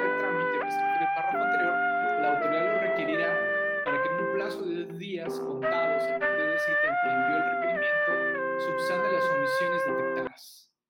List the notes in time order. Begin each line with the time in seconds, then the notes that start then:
Already playing: G1 F3 B3 D4 G4 B4
0.60 D2 G5
1.31 B1 F3 A3 D4 G4
1.35 B3 F5
2.01 F#1 F#3 A#3 F4 G#4
2.38 F#3 A#3 F4 A#4 E5
2.73 F1 F3 A3 E4 G4
3.14 D5
3.46 C2
3.86 C5
4.17 A1 F3 A3 E4 G4
4.90 C#2
5.25 C2 D#3 B3 C4 G4
5.31 E3
5.63 E5
6.21 D5
6.32 G1
6.91 F5
7.03 B1 E3 B3 C4 G4
7.62 E5
7.75 D#2 D5
8.10 D2 F3 C4 E4 G4
8.35 C5 C#5
9.17 A1
9.87 C2 F3 C4 E4 G4